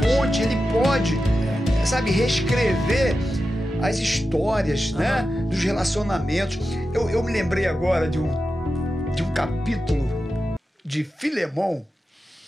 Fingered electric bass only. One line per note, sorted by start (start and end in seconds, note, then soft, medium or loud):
0.03 0.39 A1 loud
0.44 0.80 A1 loud
0.85 1.21 A1 loud
1.26 1.62 A2 loud
1.67 2.04 A1 loud
2.09 2.45 A1 loud
2.50 2.86 A1 medium
2.91 3.27 G#1 medium
3.32 3.68 A1 medium
3.74 4.10 A1 medium
4.14 4.50 A1 medium
4.55 4.91 A1 medium
4.97 5.33 A1 medium
5.38 5.74 A1 medium
5.78 6.14 G#1 medium
6.20 6.56 F#1 medium
6.61 6.97 E1 medium
7.02 7.38 E1 medium
7.43 7.79 E1 medium
7.84 8.20 E1 medium
8.25 8.61 E1 medium
8.66 9.02 E1 medium
9.07 9.43 F#1 medium
9.49 9.85 G#1 medium
9.89 10.25 A1 medium
10.31 10.57 A1 medium